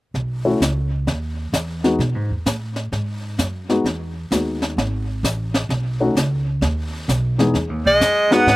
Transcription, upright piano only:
0.45 A3 C#4 E4 F#4
1.84 G#3 B3 D#4 F#4
3.69 G#3 B3 D#4 F#4
4.32 G#3 B3 D#4 F#4
6.00 A3 C#4 D#4 F#4
7.38 E2 G#3 B3 D#4 G#4
8.31 G#3 B3 D#4 F#4

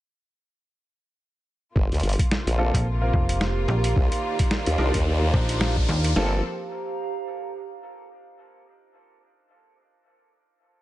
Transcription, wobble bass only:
1.76 G1
1.92 D2
2.03 G1
2.46 A#1
3.96 C2
4.67 D#2
4.79 C2
4.94 D#2
6.16 G1

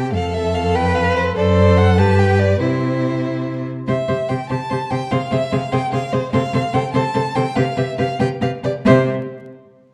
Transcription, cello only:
Already playing: C3
0.13 F2
1.37 F#2
1.98 G2
2.61 C3
3.88 C3
4.08 C3
4.30 C3
4.50 C3
4.71 C3
4.91 C3
5.12 C3
5.32 C3
5.52 C3
5.72 C3
5.93 C3
6.13 C3
6.33 C3
6.53 C3
6.74 C3
6.94 C3
7.15 C3
7.36 C3
7.57 C3
7.77 C3
7.99 C3
8.20 C3
8.41 C3
8.64 C3
8.85 C3

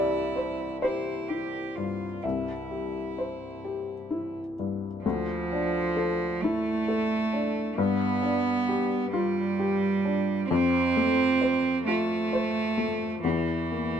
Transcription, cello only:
Already playing: E4
0.83 E4
1.29 G4
1.75 F4
2.23 E4
5.04 F3
6.41 A3
7.78 B3
9.12 G3
10.49 C4
11.87 A3
13.23 E3

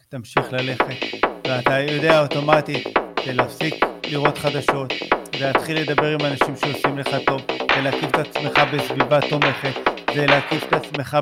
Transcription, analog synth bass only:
0.58 A1
0.69 A1
1.02 A1
1.12 A1
1.45 A1
1.55 A1
1.88 A1
1.99 A1
2.31 A1
2.42 A1
2.74 A1
2.85 A1
3.17 A1
3.28 A1
3.60 A1
3.71 A1
4.04 F1
4.14 F1
4.47 F1
4.58 F1
4.90 F1
5.01 F1
5.33 F1
5.44 F1
5.76 F1
5.87 F1
6.19 F1
6.30 F1
6.63 F1
6.73 F1
7.06 C2
7.17 F1
7.49 C2
7.60 C2
7.92 C2
8.03 C2
8.35 C2
8.46 C2
8.79 C2
8.89 C2
9.22 C2
9.32 C2
9.65 C2
9.76 C2
10.08 C2
10.19 C2
10.51 C2
10.62 C2
10.94 C2

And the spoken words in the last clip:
תמשיך ללכת, ואתה יודע אוטומטית, זה להפסיק לראות חדשות, זה להתחיל לדבר עם אנשים שעושים לך טוב, זה להקיף את עצמך בסביבה תומכת, זה להקיף את עצמך